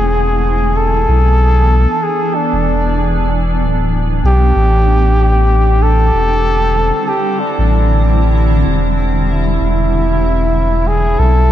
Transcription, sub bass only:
Already playing: E1
1.08 B1
2.53 E1
3.61 D1
4.24 B1
4.56 A1
6.14 E1
7.58 A1
8.66 E1
9.61 E1
11.19 B1

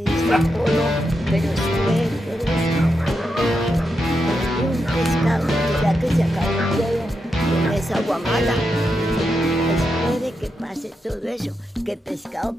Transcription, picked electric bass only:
0.07 E1
0.37 E1
0.67 D2
0.98 E1
1.27 E1
1.58 G1
1.87 E1
2.48 E1
2.78 E1
3.08 muted picked electric bass stroke
3.38 A#1
3.68 E1
3.98 E1
4.28 B1
4.58 E1
4.88 E1
5.20 E1
5.50 D2
5.81 E1
6.11 E1
6.41 G1
6.71 E1
7.33 E1
7.64 E1
7.95 muted picked electric bass stroke
8.25 A#1
8.56 A1
9.18 E1
9.79 E1

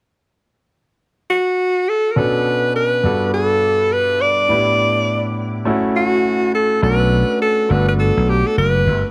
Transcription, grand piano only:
2.16 B2 C#4 D4 F#4 A4
3.03 G2 B3 D4 F#4 A4
4.49 A2 B3 D4 E4 G4
5.65 A3 C#4 E4 F#4
6.82 A3 C#4 D4 F#4
7.69 A3 B3 D4 F#4

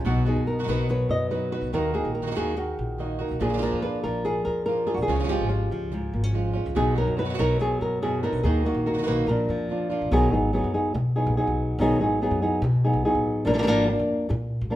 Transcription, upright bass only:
0.05 B1
0.36 F#2
0.68 B1
1.09 F#2
1.61 B1
1.73 D#2
2.05 A#1
2.37 D#2
2.79 A#1
3.31 B1
3.41 A#1
3.73 F2
4.04 A#1
4.46 F2
4.98 A#1
5.08 C#2
5.41 G#1
5.71 C#2
6.13 G#1
6.66 C#2
6.76 B1
7.07 F#2
7.39 B1
7.81 F#2
8.33 B1
8.43 D#2
8.74 A#1
9.06 B1
9.27 A#1
9.49 F2
10.02 A#1
10.12 B1
10.32 G#1
10.64 F#2
10.94 B2
11.26 B1
11.47 B1
11.79 B1
12.00 G#1
12.31 F#2
12.62 B2
12.93 B1
13.15 A1
13.47 A#1
13.68 G#1
13.99 F2
14.30 A#2
14.61 A#1

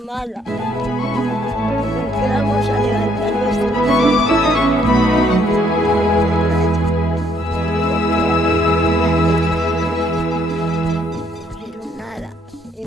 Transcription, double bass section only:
0.46 E1
1.57 A1
2.11 G#1
3.73 G#1
4.29 A1
4.86 B1
5.44 E2
7.40 E2

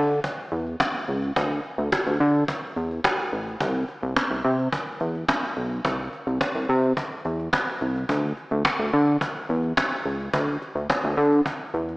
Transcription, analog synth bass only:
Already playing: D3
0.52 E2
1.08 C#2
1.36 D2
1.78 D2
2.06 D2
2.20 D3
2.76 E2
3.32 A1
3.61 C2
4.03 C2
4.30 C2
4.45 C3
5.01 E2
5.57 B1
5.85 C2
6.27 C2
6.55 C2
6.69 C3
7.25 E2
7.81 C2
8.09 D2
8.51 D2
8.79 D2
8.93 D3
9.49 E2
10.05 C#2
10.34 D2
10.75 D2
11.04 D2
11.17 D3
11.74 E2

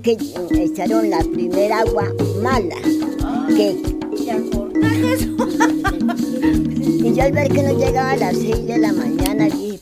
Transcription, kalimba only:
0.50 D#4
0.92 E4
1.14 F#4
1.57 F#4
1.79 A#4
2.21 G#4
2.42 F#4
2.85 D#4
3.07 C#4
3.48 D#4
3.70 F#4
4.12 G#4
4.33 F#4
4.75 D#4
4.96 D#4
5.39 C#4
5.60 D#4
6.02 A#3
6.23 C#4
6.43 D#4
6.86 E4
7.08 F#4
7.50 F#4
7.70 A#4
8.12 G#4
8.33 F#4
8.75 D#4
8.97 C#4
9.39 D#4

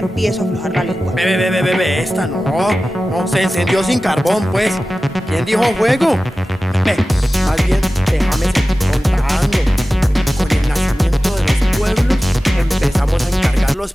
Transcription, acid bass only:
0.02 F#3
0.15 F#2
0.27 B2
0.40 F#3
0.51 E2
0.64 F#3
0.76 C#3
0.88 F#3
1.00 F#2
1.13 B2
1.24 F#3
1.37 E2
1.49 F#3
1.62 C#3
1.73 F#3
1.86 F#2
1.98 B2
2.10 F#3
2.22 E2
2.35 F#3
2.46 C#3
2.59 F#3
2.71 F#2
2.83 B2
2.95 F#3
3.08 E2
3.19 F#3
3.32 C#3
3.44 F#3
3.57 F#2
3.68 B2
3.81 F#3
3.92 E2
4.05 F#3
4.17 C#3
4.30 F#3
4.41 F#2
4.54 B2
4.66 F#3
4.79 E2
4.90 F#3
5.03 C#3
5.15 F#3
5.28 F#2
5.39 B2
5.52 F#3
5.64 E2
5.76 F#3
5.88 C#3
6.01 F#3
6.12 F#2
6.25 B2
6.37 F#2
6.49 F#2
6.61 F#2
6.74 F#2
6.85 F#2
6.98 F#2
7.10 F#2
7.22 B2
7.34 F#3
7.47 E2
7.59 F#3
7.71 C#3
7.83 F#3
7.96 F#2
8.07 B2
8.20 F#3
8.32 E2
8.44 F#3
8.56 C#3
8.69 F#3
8.80 F#2
8.93 B2
9.05 F#3
9.18 E2
9.29 F#3
9.42 C#3
9.53 F#3
9.66 F#2
9.78 B2
9.91 F#3
10.02 E2
10.15 F#3
10.27 C#3
10.39 F#3
10.51 F#2
10.64 B2
10.76 F#3
10.88 E2
11.00 F#3
11.13 C#3
11.24 F#3
11.37 F#2
11.49 B2
11.62 F#3
11.73 E2
11.86 F#3
11.98 C#3
12.10 F#3
12.22 F#2
12.35 B2
12.46 F#3
12.59 E2
12.71 F#3
12.84 C#3
12.95 F#3
13.08 F#2
13.19 B2
13.32 F#3
13.44 E2
13.57 F#3
13.68 C#3

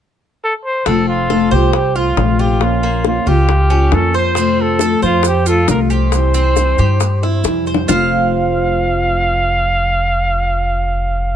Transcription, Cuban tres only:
0.86 C4
1.30 A4
1.51 C5
1.96 F4
2.39 F4
2.83 A#3
3.27 F4
3.70 C#4
4.14 C5
4.36 C4
4.81 A4
5.02 C5
5.46 F4
5.90 G4
6.34 C4
6.79 G4
7.23 E4
7.67 C5
7.88 F4 C5 F5

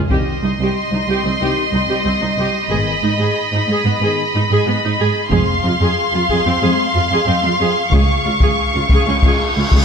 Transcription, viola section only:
0.10 G4
0.44 D#4
0.61 G4
0.94 D#4
1.10 G4
1.24 C4
1.41 G4
1.74 D#4
1.89 G4
2.05 C4
2.21 D#4
2.38 G4
2.70 G#4
3.03 D#4
3.19 G#4
3.55 D#4
3.71 G#4
3.86 B3
4.03 G#4
4.35 D#4
4.52 G#4
4.67 B3
4.85 D#4
5.00 G#4
5.31 G#4
5.65 F4
5.82 G#4
6.15 F4
6.30 G#4
6.47 C4
6.62 G#4
6.94 F4
7.12 G#4
7.27 C4
7.44 F4
7.60 G#4
7.94 G#4
8.25 F4
8.42 G#4
8.75 F4
8.93 G#4
9.08 C#4
9.25 G#4
9.58 F4
9.75 G#4

